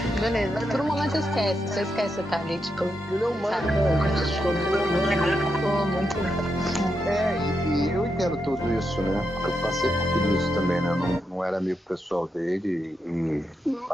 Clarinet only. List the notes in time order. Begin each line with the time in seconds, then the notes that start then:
Already playing: D4
1.78 E4
2.25 F4
3.60 G4
6.14 F4
6.97 A4
7.18 G4
7.39 A4
8.60 C5
11.02 A#4